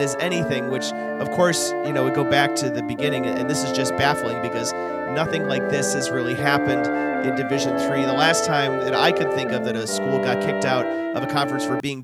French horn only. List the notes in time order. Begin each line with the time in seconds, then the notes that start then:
0.31 A#3
0.71 A3
1.48 F4
1.86 E4
2.61 D4
2.99 C4
5.24 G3
5.99 E4
6.37 D4
7.13 C4
7.51 C#4
8.29 A4
8.68 G4
9.48 A3
9.88 G3
10.73 E4
11.16 D4